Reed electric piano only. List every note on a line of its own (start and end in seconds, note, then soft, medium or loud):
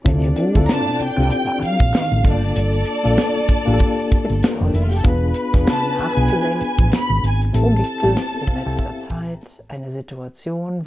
0.05 0.39 C4 medium
0.05 0.39 E4 medium
0.05 0.40 F4 medium
0.05 0.40 A4 medium
0.55 0.97 C4 medium
0.55 0.98 E4 medium
0.55 0.98 F4 medium
0.55 0.98 A4 medium
1.17 2.06 C4 medium
1.17 2.06 D4 medium
1.17 2.06 F4 medium
1.17 2.07 G4 medium
2.23 2.86 A#3 medium
2.23 2.87 D4 medium
2.23 2.87 F4 medium
2.23 2.87 A4 medium
3.03 3.47 A#3 medium
3.03 3.47 D4 medium
3.03 3.47 F4 medium
3.03 3.47 A4 medium
3.65 4.55 A#3 medium
3.65 4.55 D4 medium
3.65 4.55 F4 medium
3.65 3.73 G4 medium
3.74 4.59 A4 medium
5.04 5.38 B3 medium
5.04 5.38 D4 medium
5.04 5.39 F4 medium
5.04 5.39 G#4 medium
5.53 5.96 B3 medium
5.53 5.96 D4 medium
5.53 5.97 F4 medium
5.53 5.97 G#4 medium
6.15 7.04 B3 medium
6.15 7.05 D4 medium
6.15 7.05 F4 medium
6.15 7.05 G#4 medium
7.53 7.88 C4 medium
7.53 7.88 E4 medium
7.53 7.88 G4 medium
7.53 7.88 A4 medium
8.02 8.08 B3 soft
8.02 8.46 E4 medium
8.02 8.46 G4 medium
8.02 8.46 A4 medium
8.08 8.48 C4 medium
8.48 8.77 F5 medium
8.65 9.54 C4 medium
8.65 9.54 E4 medium
8.65 9.55 G4 medium
8.65 9.55 A4 medium
8.79 9.08 E5 medium
9.10 9.27 G5 medium
9.28 9.41 A#5 medium
9.41 9.70 A5 medium
9.73 9.99 A5 medium